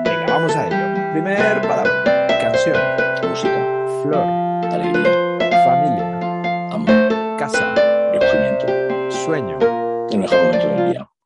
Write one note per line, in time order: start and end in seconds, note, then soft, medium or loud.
0.00 0.52 G4 medium
0.05 1.37 E3 medium
0.05 0.26 B4 loud
0.28 0.48 B4 loud
0.49 0.70 A4 medium
0.71 0.95 G3 medium
0.71 1.39 G4 medium
0.95 1.66 G3 medium
1.38 2.72 C3 medium
1.38 1.62 B4 loud
1.63 1.84 A4 medium
1.85 2.52 B4 loud
2.06 2.78 C4 medium
2.06 2.29 D5 loud
2.29 2.52 E5 loud
2.54 3.21 C5 loud
2.74 4.13 C3 medium
2.74 2.97 B4 loud
2.98 3.21 B4 loud
3.23 3.91 A4 medium
3.43 4.12 C4 medium
3.43 4.14 G4 medium
4.13 5.52 F3 medium
4.63 4.94 A4 medium
4.83 5.50 F4 medium
4.94 5.52 B4 medium
5.05 5.40 C5 medium
5.40 5.51 E5 loud
5.51 6.88 F3 medium
5.51 6.42 F5 loud
5.99 6.85 A4 medium
6.21 6.85 F4 medium
6.44 6.85 F5 medium
6.87 8.19 A3 medium
6.87 7.10 C5 loud
7.10 7.53 A4 loud
7.54 8.89 C4 medium
7.54 8.21 B4 loud
7.76 8.21 D5 loud
8.21 9.60 C3 medium
8.21 9.60 C5 loud
8.68 9.13 G4 medium
8.90 9.57 C4 medium
9.14 9.60 G4 medium
9.60 10.93 A#2 medium
9.60 10.30 A#4 medium
10.30 10.93 F3 medium
10.30 10.52 C5 medium
10.53 10.93 D5 loud
10.78 10.93 F4 medium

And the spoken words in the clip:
Venga, vamos a ello. Primer palabra, canción, música, flor, alegría, familia, amor, casa, recogimiento, sueño. el mejor momento del día.